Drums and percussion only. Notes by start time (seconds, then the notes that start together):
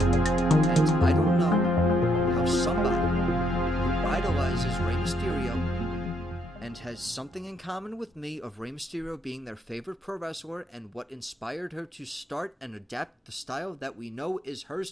0.00 closed hi-hat
0.13 closed hi-hat
0.26 closed hi-hat, claves
0.38 closed hi-hat
0.51 closed hi-hat
0.63 closed hi-hat
0.76 closed hi-hat
0.89 closed hi-hat